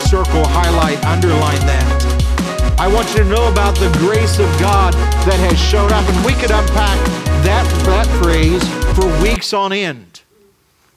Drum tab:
CC |--------------------------------|--------------------------------|--------------------------------|--------------------------------|
HH |x---x---x-x-o---x---x---x---xxxx|x---x---x-x-o---x---x---x---xxxx|x---x---x-x-o---x---x---x---xxxx|x---x---x-x-o---x---x---x---xxxx|
SD |----------------o---------------|----------------o---------------|----------------o---------------|----------------o-------o-o-o-o-|
BD |o-------------------------------|------------o---------o---------|o-------------------------------|--------------------------------|

CC |x-------------------------------|--------------------------------|
HH |x---x---x-x-o---x---x---x---xxxx|x---x---x-x-o---x---x---x---xxx-|
SD |----------------o---------------|----------------o---------------|
BD |o-------------------------------|------------o---------o---------|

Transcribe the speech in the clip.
Circle, highlight, underline that. I want you to know about the grace of God that has shown up. And we could unpack that, that phrase for weeks on end